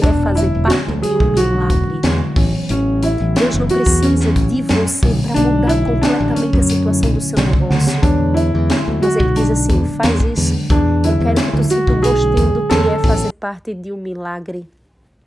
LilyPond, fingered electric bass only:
\new Staff \with { instrumentName = "Fingered electric bass" } { \clef bass \time 4/4 \key e \mixolydian \tempo 4 = 90 e,,8. e,,16 r16 d,16 r16 b,,8. e,,16 r16 e,16 r16 a,,16 r16 | a,,8. a,,16 r16 fis,,16 r16 e,8. a,,16 r16 fis,16 r16 b,,16 r16 | b,,8. b,,16 r16 a,,16 r16 fis,8. b,,16 r16 b,,16 r16 d,16 r16 | e,8. e,16 r16 d,16 r16 b,,8. e,16 r16 e,16 r16 e,16 r16 |
e,8. e,16 r16 d,16 r16 b,,8. e,16 r16 e,16 r16 a,,16 r16 | }